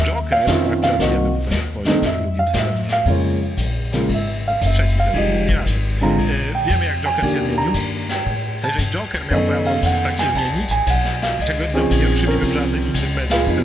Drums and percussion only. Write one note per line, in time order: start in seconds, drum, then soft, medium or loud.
0.47 kick soft
0.47 snare medium
0.47 hi-hat pedal medium
0.82 snare soft
0.99 brush sweep soft
0.99 kick soft
0.99 snare soft
1.50 kick soft
1.50 snare medium
1.50 hi-hat pedal medium
1.85 snare soft
2.02 brush sweep soft
2.02 kick soft
2.02 snare soft
2.54 kick soft
2.54 snare medium
2.54 hi-hat pedal medium
2.89 snare soft
3.06 kick soft
3.06 ride medium
3.57 kick soft
3.57 hi-hat pedal medium
3.57 ride medium
3.92 snare soft
3.92 ride soft
4.09 kick soft
4.09 ride medium
4.61 kick soft
4.61 hi-hat pedal soft
4.61 ride medium
4.97 ride soft
5.14 kick soft
5.14 ride medium
5.49 kick soft
5.66 kick soft
5.66 hi-hat pedal medium
5.66 ride medium
6.18 kick soft
6.18 ride medium
6.70 kick soft
6.70 hi-hat pedal medium
6.70 ride medium
7.05 ride soft
7.22 kick soft
7.22 ride medium
7.74 kick soft
7.74 hi-hat pedal soft
7.74 ride medium
8.09 snare medium
8.09 ride medium
8.26 kick soft
8.61 ride soft
8.78 kick soft
8.78 hi-hat pedal medium
8.78 ride medium
9.13 ride soft
9.30 kick soft
9.30 ride medium
9.65 ride soft
9.83 kick soft
9.83 hi-hat pedal medium
9.83 ride medium
10.18 snare soft
10.18 ride soft
10.35 kick soft
10.35 ride medium
10.87 kick soft
10.87 hi-hat pedal medium
10.87 ride medium
11.04 snare soft
11.22 snare soft
11.22 ride soft
11.39 kick soft
11.39 ride medium
11.91 kick soft
11.91 hi-hat pedal medium
11.91 ride medium
12.42 kick soft
12.42 ride medium
12.94 kick soft
12.94 hi-hat pedal medium
12.94 ride medium
13.29 snare soft
13.29 ride soft
13.47 kick soft
13.47 ride medium